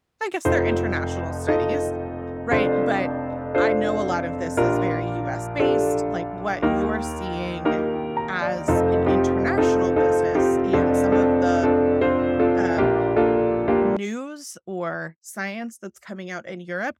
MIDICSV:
0, 0, Header, 1, 2, 480
1, 0, Start_track
1, 0, Tempo, 513699
1, 425, Time_signature, 4, 2, 24, 8
1, 13053, End_track
2, 0, Start_track
2, 0, Title_t, "Grand piano"
2, 0, Program_c, 0, 0
2, 422, Note_on_c, 0, 29, 48
2, 422, Note_on_c, 0, 65, 53
2, 422, Note_on_c, 0, 72, 66
2, 423, Note_on_c, 0, 63, 59
2, 423, Note_on_c, 0, 69, 54
2, 425, Note_on_c, 0, 41, 52
2, 599, Control_c, 0, 64, 127
2, 1122, Note_off_c, 0, 63, 0
2, 1122, Note_off_c, 0, 65, 0
2, 1122, Note_off_c, 0, 69, 0
2, 1122, Note_off_c, 0, 72, 0
2, 1386, Note_on_c, 0, 69, 53
2, 1387, Note_on_c, 0, 63, 58
2, 1387, Note_on_c, 0, 65, 52
2, 1388, Note_on_c, 0, 75, 68
2, 2084, Note_off_c, 0, 63, 0
2, 2084, Note_off_c, 0, 69, 0
2, 2085, Note_off_c, 0, 65, 0
2, 2085, Note_off_c, 0, 75, 0
2, 2308, Note_off_c, 0, 29, 0
2, 2310, Note_off_c, 0, 41, 0
2, 2347, Note_on_c, 0, 69, 55
2, 2348, Note_on_c, 0, 41, 55
2, 2348, Note_on_c, 0, 72, 62
2, 2349, Note_on_c, 0, 29, 53
2, 2349, Note_on_c, 0, 62, 59
2, 2349, Note_on_c, 0, 65, 57
2, 2359, Control_c, 0, 64, 0
2, 2520, Control_c, 0, 64, 127
2, 3045, Note_off_c, 0, 69, 0
2, 3046, Note_off_c, 0, 62, 0
2, 3046, Note_off_c, 0, 65, 0
2, 3046, Note_off_c, 0, 72, 0
2, 3311, Note_on_c, 0, 65, 57
2, 3312, Note_on_c, 0, 72, 64
2, 3314, Note_on_c, 0, 62, 63
2, 3314, Note_on_c, 0, 69, 54
2, 4008, Note_off_c, 0, 65, 0
2, 4008, Note_off_c, 0, 72, 0
2, 4009, Note_off_c, 0, 62, 0
2, 4009, Note_off_c, 0, 69, 0
2, 4232, Note_off_c, 0, 29, 0
2, 4232, Note_off_c, 0, 41, 0
2, 4270, Note_on_c, 0, 46, 57
2, 4270, Note_on_c, 0, 62, 64
2, 4270, Note_on_c, 0, 67, 54
2, 4271, Note_on_c, 0, 65, 60
2, 4272, Note_on_c, 0, 34, 57
2, 4272, Note_on_c, 0, 70, 73
2, 4280, Control_c, 0, 64, 0
2, 4448, Control_c, 0, 64, 127
2, 4967, Note_off_c, 0, 67, 0
2, 4968, Note_off_c, 0, 62, 0
2, 4968, Note_off_c, 0, 65, 0
2, 4968, Note_off_c, 0, 70, 0
2, 5227, Note_on_c, 0, 62, 62
2, 5227, Note_on_c, 0, 67, 58
2, 5228, Note_on_c, 0, 65, 57
2, 5229, Note_on_c, 0, 69, 66
2, 5926, Note_off_c, 0, 62, 0
2, 5926, Note_off_c, 0, 65, 0
2, 5926, Note_off_c, 0, 67, 0
2, 5927, Note_off_c, 0, 69, 0
2, 6153, Note_off_c, 0, 46, 0
2, 6154, Note_off_c, 0, 34, 0
2, 6187, Note_on_c, 0, 67, 59
2, 6188, Note_on_c, 0, 39, 56
2, 6188, Note_on_c, 0, 58, 60
2, 6190, Note_on_c, 0, 51, 53
2, 6191, Note_on_c, 0, 63, 58
2, 6191, Note_on_c, 0, 70, 70
2, 6203, Control_c, 0, 64, 0
2, 6338, Control_c, 0, 64, 127
2, 6886, Note_off_c, 0, 67, 0
2, 6887, Note_off_c, 0, 58, 0
2, 6888, Note_off_c, 0, 63, 0
2, 6888, Note_off_c, 0, 70, 0
2, 7149, Note_on_c, 0, 58, 60
2, 7149, Note_on_c, 0, 67, 63
2, 7152, Note_on_c, 0, 63, 63
2, 7152, Note_on_c, 0, 70, 75
2, 7632, Note_on_c, 0, 82, 52
2, 7847, Note_off_c, 0, 58, 0
2, 7847, Note_off_c, 0, 67, 0
2, 7848, Note_off_c, 0, 63, 0
2, 7848, Note_off_c, 0, 70, 0
2, 7854, Note_off_c, 0, 82, 0
2, 7866, Note_on_c, 0, 74, 54
2, 8072, Note_off_c, 0, 39, 0
2, 8072, Note_off_c, 0, 51, 0
2, 8091, Note_off_c, 0, 74, 0
2, 8109, Note_on_c, 0, 29, 56
2, 8110, Note_on_c, 0, 60, 60
2, 8111, Note_on_c, 0, 41, 59
2, 8111, Note_on_c, 0, 63, 57
2, 8113, Note_on_c, 0, 65, 59
2, 8113, Note_on_c, 0, 69, 70
2, 8122, Control_c, 0, 64, 0
2, 8270, Control_c, 0, 64, 127
2, 8371, Note_off_c, 0, 60, 0
2, 8372, Note_off_c, 0, 63, 0
2, 8373, Note_off_c, 0, 65, 0
2, 8373, Note_off_c, 0, 69, 0
2, 8468, Note_on_c, 0, 63, 58
2, 8469, Note_on_c, 0, 60, 64
2, 8470, Note_on_c, 0, 65, 59
2, 8471, Note_on_c, 0, 67, 74
2, 8818, Note_off_c, 0, 60, 0
2, 8818, Note_off_c, 0, 63, 0
2, 8818, Note_off_c, 0, 65, 0
2, 8819, Note_off_c, 0, 67, 0
2, 8950, Note_on_c, 0, 69, 71
2, 8951, Note_on_c, 0, 60, 68
2, 8951, Note_on_c, 0, 63, 64
2, 8953, Note_on_c, 0, 65, 64
2, 9211, Note_off_c, 0, 63, 0
2, 9211, Note_off_c, 0, 69, 0
2, 9212, Note_off_c, 0, 60, 0
2, 9213, Note_off_c, 0, 65, 0
2, 9310, Note_on_c, 0, 60, 66
2, 9310, Note_on_c, 0, 65, 60
2, 9311, Note_on_c, 0, 63, 60
2, 9311, Note_on_c, 0, 69, 74
2, 9571, Note_off_c, 0, 60, 0
2, 9571, Note_off_c, 0, 63, 0
2, 9571, Note_off_c, 0, 65, 0
2, 9572, Note_off_c, 0, 69, 0
2, 9669, Note_on_c, 0, 60, 68
2, 9670, Note_on_c, 0, 63, 58
2, 9672, Note_on_c, 0, 65, 60
2, 9672, Note_on_c, 0, 67, 72
2, 9930, Note_off_c, 0, 60, 0
2, 9931, Note_off_c, 0, 63, 0
2, 9932, Note_off_c, 0, 65, 0
2, 9932, Note_off_c, 0, 67, 0
2, 9991, Note_off_c, 0, 29, 0
2, 9992, Note_off_c, 0, 41, 0
2, 10028, Note_on_c, 0, 41, 63
2, 10029, Note_on_c, 0, 60, 68
2, 10030, Note_on_c, 0, 29, 56
2, 10030, Note_on_c, 0, 62, 63
2, 10030, Note_on_c, 0, 65, 60
2, 10031, Note_on_c, 0, 69, 75
2, 10039, Control_c, 0, 64, 0
2, 10203, Control_c, 0, 64, 127
2, 10290, Note_off_c, 0, 60, 0
2, 10290, Note_off_c, 0, 62, 0
2, 10291, Note_off_c, 0, 65, 0
2, 10291, Note_off_c, 0, 69, 0
2, 10391, Note_on_c, 0, 62, 62
2, 10392, Note_on_c, 0, 69, 73
2, 10393, Note_on_c, 0, 65, 60
2, 10394, Note_on_c, 0, 60, 73
2, 10738, Note_off_c, 0, 62, 0
2, 10738, Note_off_c, 0, 69, 0
2, 10739, Note_off_c, 0, 60, 0
2, 10739, Note_off_c, 0, 65, 0
2, 10870, Note_on_c, 0, 60, 70
2, 10872, Note_on_c, 0, 62, 60
2, 10872, Note_on_c, 0, 65, 57
2, 10872, Note_on_c, 0, 69, 73
2, 11130, Note_off_c, 0, 60, 0
2, 11131, Note_off_c, 0, 62, 0
2, 11131, Note_off_c, 0, 65, 0
2, 11131, Note_off_c, 0, 69, 0
2, 11225, Note_on_c, 0, 72, 78
2, 11226, Note_on_c, 0, 60, 69
2, 11226, Note_on_c, 0, 62, 60
2, 11226, Note_on_c, 0, 65, 65
2, 11488, Note_off_c, 0, 60, 0
2, 11488, Note_off_c, 0, 62, 0
2, 11488, Note_off_c, 0, 65, 0
2, 11488, Note_off_c, 0, 72, 0
2, 11582, Note_on_c, 0, 60, 66
2, 11584, Note_on_c, 0, 69, 75
2, 11585, Note_on_c, 0, 62, 57
2, 11586, Note_on_c, 0, 65, 60
2, 11846, Note_off_c, 0, 60, 0
2, 11846, Note_off_c, 0, 69, 0
2, 11847, Note_off_c, 0, 62, 0
2, 11847, Note_off_c, 0, 65, 0
2, 11909, Note_off_c, 0, 41, 0
2, 11910, Note_off_c, 0, 29, 0
2, 11944, Note_on_c, 0, 58, 67
2, 11944, Note_on_c, 0, 62, 67
2, 11944, Note_on_c, 0, 65, 63
2, 11944, Note_on_c, 0, 67, 82
2, 11945, Note_on_c, 0, 34, 60
2, 11945, Note_on_c, 0, 46, 62
2, 11959, Control_c, 0, 64, 0
2, 12117, Control_c, 0, 64, 127
2, 12206, Note_off_c, 0, 58, 0
2, 12206, Note_off_c, 0, 62, 0
2, 12206, Note_off_c, 0, 65, 0
2, 12206, Note_off_c, 0, 67, 0
2, 12300, Note_on_c, 0, 65, 66
2, 12301, Note_on_c, 0, 69, 77
2, 12302, Note_on_c, 0, 58, 71
2, 12302, Note_on_c, 0, 62, 64
2, 12651, Note_off_c, 0, 65, 0
2, 12652, Note_off_c, 0, 58, 0
2, 12652, Note_off_c, 0, 62, 0
2, 12652, Note_off_c, 0, 69, 0
2, 12780, Note_on_c, 0, 65, 61
2, 12781, Note_on_c, 0, 58, 70
2, 12781, Note_on_c, 0, 67, 76
2, 12782, Note_on_c, 0, 62, 60
2, 13044, Note_off_c, 0, 58, 0
2, 13044, Note_off_c, 0, 65, 0
2, 13044, Note_off_c, 0, 67, 0
2, 13045, Note_off_c, 0, 62, 0
2, 13053, Note_off_c, 0, 34, 0
2, 13053, Note_off_c, 0, 46, 0
2, 13053, End_track
0, 0, End_of_file